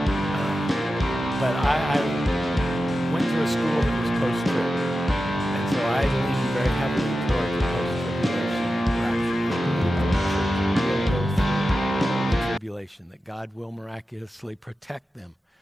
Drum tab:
CC |----------------|----------------|----------------|----------------|
HH |o-o-o-o-o-o-o-o-|o-o-o-o-o-o-o-o-|o-o-o-o-o---o-o-|o-o-o-o-o-o-----|
SD |----o-------o--o|----o-------o---|----o-----o-o---|----o-------o---|
T1 |----------------|----------------|----------------|-------------o--|
T2 |----------------|----------------|----------------|--------------o-|
FT |----------------|----------------|----------------|---------------o|
BD |o-----o---o---o-|o-------o-------|o-----o---o---o-|o-------o-------|

CC |x-x-x-x-x-x-x-x-|
HH |----------------|
SD |----o-------o---|
T1 |----------------|
T2 |----------------|
FT |----------------|
BD |o-----o-o-o---o-|